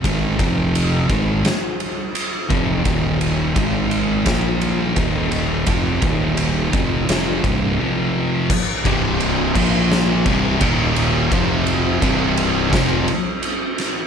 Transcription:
<<
  \new Staff \with { instrumentName = "Distorted electric guitar" } { \clef bass \time 4/4 \key c \minor \tempo 4 = 85 <aes, ees aes>8 <f, c f>4 <aes, ees aes>8 r4. <f, c f>8 | <ees, bes, ees>4 <aes, ees aes>4 <bes, f bes>4 <ees, bes, ees>4 | <f, c f>8 <ees, bes, ees>4 <f, c f>8 <f, c f>8 <c, g, c>8 <f, c f>4 | r8 <c, g, c>4 <bes, f bes>4 <c, g, c>8 <ees, bes, ees>4 |
<f, c f>4 <c, g, c>4 <f, c f>8 r4. | }
  \new Staff \with { instrumentName = "Distorted electric guitar" } { \clef bass \time 4/4 \key c \minor <aes, ees aes>8 <f, c f>4 <aes, ees aes>8 r4. <f, c f>8 | <ees, bes, ees>4 <aes, ees aes>4 <bes, f bes>4 <ees, bes, ees>4 | <f, c f>8 <ees, bes, ees>4 <f, c f>8 <f, c f>8 <c, g, c>8 <f, c f>4 | r8 <c, g, c>4 <bes, f bes>4 <c, g, c>8 <ees, bes, ees>4 |
<f, c f>4 <c, g, c>4 <f, c f>8 r4. | }
  \new Staff \with { instrumentName = "Distorted electric guitar" } { \clef bass \time 4/4 \key c \minor r1 | r1 | r1 | r8 <c, g, c>4 <bes, f bes>4 <c, g, c>8 <ees, bes, ees>4 |
<f, c f>4 <c, g, c>4 <f, c f>8 r4. | }
  \new Staff \with { instrumentName = "Fingered electric bass" } { \clef bass \time 4/4 \key c \minor aes,,8 f,,4 aes,,8 r4. f,,8 | ees,,4 aes,,4 bes,,4 ees,,4 | f,,8 ees,,4 f,,8 f,,8 c,,8 r4 | r8 c,,4 bes,,4 c,,8 ees,,4 |
f,,4 c,,4 f,,8 r4. | }
  \new DrumStaff \with { instrumentName = "Drums" } \drummode { \time 4/4 <bd cymr>8 <bd cymr>8 cymr8 <bd cymr>8 <cymr sn>8 cymr8 cymr8 <bd cymr>8 | <bd cymr>8 cymr8 <bd cymr>8 cymr8 <bd cymr sn>8 cymr8 <bd cymr>8 cymr8 | <bd cymr>8 <bd cymr>8 cymr8 <bd cymr>8 <cymr sn>8 <bd cymr>8 r4 | <cymc bd>8 <bd cymr>8 cymr8 <cymc bd>8 sn8 <bd cymr>8 <bd cymr>8 cymr8 |
<bd cymr>8 cymr8 <bd cymr>8 cymr8 <bd cymr sn>8 cymr8 cymr8 <cymr sn>8 | }
>>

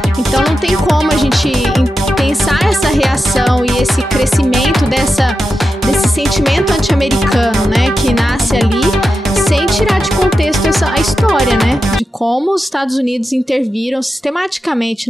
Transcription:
<<
  \new Staff \with { instrumentName = "Synth arpeggio sound" } { \clef bass \time 4/4 \key c \minor \tempo 4 = 140 g16 r16 g16 g'16 aes16 r16 g16 r16 g16 g'16 aes16 r16 g16 r16 g16 g'16 | g16 r16 g16 g'16 aes16 r16 g16 r16 g16 g'16 aes16 r16 g16 r16 g16 g'16 | aes16 r16 g16 r16 g16 g'16 aes16 r16 g16 r16 g16 g'16 aes16 r16 g16 r16 | g16 g'16 aes16 r16 g16 r16 g16 g'16 aes16 r16 g16 r16 g16 g'16 aes16 r16 |
g16 r16 g16 g'16 aes16 r16 g16 r16 g16 g'16 r16 aes16 d'16 bes16 bes16 g16 | g16 g'16 g16 g'16 aes16 r16 g16 g'16 g16 g'16 aes16 r16 g16 g'16 g16 g'16 | aes16 r16 g16 g'16 g16 g'16 aes16 r16 g16 g'16 g16 g'16 aes16 r16 g16 g'16 | }
  \new Staff \with { instrumentName = "Analog synth bass" } { \clef bass \time 4/4 \key c \minor r8 g,,16 g,,16 r8 g,,16 g,,16 r8 g,,16 g,,16 r16 d,16 g,,16 g,,16 | r8 g,,16 g,,16 r8 g,,16 g,,16 r8 g,,16 g,,16 r16 d,16 g,,16 g,,16 | r8 g,,16 g,,16 r8 g,,16 g,,16 r8 g,,16 g,,16 r16 d,16 g,,16 g,,16 | r8 g,,16 g,,16 r8 g,,16 g,,16 r8 g,,16 g,,16 r16 d,16 g,,16 g,,16 |
r8 g,,16 g,,16 r8 g,,16 g,,16 r8 g,,16 g,,16 r16 g,,16 g,,16 g,,16 | r8 g,,16 g,,16 r8 g,,16 g,,16 r8 g,,16 g,,16 r16 d,16 g,,16 g,,16 | r8 g,,16 g,,16 r8 g,,16 g,,16 r8 g,,16 g,,16 r16 d,16 g,,16 g,,16 | }
  \new DrumStaff \with { instrumentName = "Drums" } \drummode { \time 4/4 <hh bd>16 hho16 hho16 hh16 <hc hh bd>16 hh16 hho16 hh16 <hh bd>16 hh16 hho16 hh16 <hc hh bd>16 hh16 hho16 hh16 | <hh bd>16 hh16 hho16 hh16 <hc hh bd>16 hh16 hho16 hh16 <hh bd>16 hh16 hho8 <hc hh bd>16 hh16 hho16 hh16 | <hh bd>16 hh16 hho16 hh16 <hc hh bd>16 hh16 hho16 hh16 <hh bd>16 hh16 hho16 hh16 <hc hh bd>16 hh16 hho16 hh16 | <hh bd>16 hh16 hho16 hh16 <hc hh bd>16 hh16 hho16 hh16 <hh bd>16 hh16 hho16 hh16 <hc hh bd>16 hh16 hho16 hh16 |
<hh bd>16 hh16 hho16 hh16 <hc hh bd>16 hh16 hho16 hh16 <hh bd>16 hh16 hho16 hh16 <hc hh bd>16 hh16 hho16 hh16 | <hh bd>16 hh16 hho16 hh16 <hc hh bd>16 hh16 hho8 <hh bd>16 hh16 hho16 hh16 <hc hh bd>16 hh16 hho16 hh16 | <hh bd>16 hh16 hho16 hh16 <hc hh bd>16 hh16 hho16 hh16 <hh bd>16 hh16 hho16 hh16 <hc hh bd>16 hh16 hho16 hh16 | }
>>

